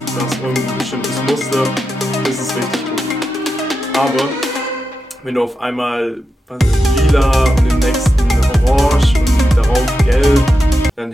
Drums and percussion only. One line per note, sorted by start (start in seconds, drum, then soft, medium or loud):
0.07 open hi-hat loud
0.20 closed hi-hat soft
0.32 kick loud
0.32 snare medium
0.32 closed hi-hat soft
0.56 open hi-hat loud
0.56 claves medium
0.68 closed hi-hat soft
0.80 kick loud
0.80 snare medium
0.80 closed hi-hat soft
1.04 open hi-hat loud
1.17 closed hi-hat soft
1.28 kick loud
1.28 snare medium
1.28 closed hi-hat soft
1.41 closed hi-hat soft
1.41 claves soft
1.53 open hi-hat loud
1.65 closed hi-hat soft
1.77 kick loud
1.77 snare medium
1.77 closed hi-hat soft
1.89 closed hi-hat soft
2.01 open hi-hat loud
2.13 closed hi-hat soft
2.25 kick loud
2.25 snare medium
2.25 closed hi-hat soft
2.25 claves medium
2.49 open hi-hat loud
2.62 closed hi-hat soft
2.74 kick loud
2.74 snare medium
2.74 closed hi-hat soft
2.98 snare medium
2.98 open hi-hat loud
3.10 closed hi-hat soft
3.10 claves soft
3.22 kick loud
3.22 snare medium
3.22 closed hi-hat soft
3.34 closed hi-hat soft
3.46 snare medium
3.46 open hi-hat loud
3.59 closed hi-hat soft
3.70 kick loud
3.70 snare medium
3.70 closed hi-hat soft
3.83 closed hi-hat soft
3.94 snare medium
3.94 open hi-hat loud
3.94 claves soft
4.07 closed hi-hat soft
4.19 kick loud
4.19 snare medium
4.19 closed hi-hat soft
4.43 snare medium
4.43 open hi-hat loud
4.55 closed hi-hat soft
6.61 kick loud
6.61 closed hi-hat medium
6.61 crash loud
6.61 claves medium
6.73 closed hi-hat medium
6.85 open hi-hat loud
6.97 closed hi-hat medium
7.09 kick loud
7.09 closed hi-hat medium
7.22 closed hi-hat medium
7.33 open hi-hat loud
7.46 closed hi-hat medium
7.46 claves medium
7.57 kick loud
7.57 closed hi-hat medium
7.70 closed hi-hat medium
7.82 open hi-hat loud
7.94 closed hi-hat medium
8.06 kick loud
8.06 closed hi-hat medium
8.18 closed hi-hat medium
8.30 open hi-hat loud
8.30 claves medium
8.43 closed hi-hat medium
8.54 kick loud
8.54 closed hi-hat medium
8.67 closed hi-hat medium
8.78 open hi-hat loud
8.91 closed hi-hat medium
9.03 kick loud
9.03 closed hi-hat medium
9.15 closed hi-hat medium
9.15 claves medium
9.27 open hi-hat loud
9.39 closed hi-hat medium
9.51 kick loud
9.51 closed hi-hat medium
9.64 closed hi-hat medium
9.75 open hi-hat loud
9.88 closed hi-hat medium
9.99 kick loud
9.99 closed hi-hat medium
9.99 claves medium
10.12 closed hi-hat medium
10.24 open hi-hat loud
10.36 closed hi-hat medium
10.48 kick loud
10.48 closed hi-hat medium
10.60 closed hi-hat medium
10.72 open hi-hat loud
10.85 closed hi-hat medium
10.85 claves soft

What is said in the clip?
du hast irgendein bestimmtes Muster. Das ist richtig gut. Aber wenn du auf einmal lila und im nächsten orange und darauf gelb, dann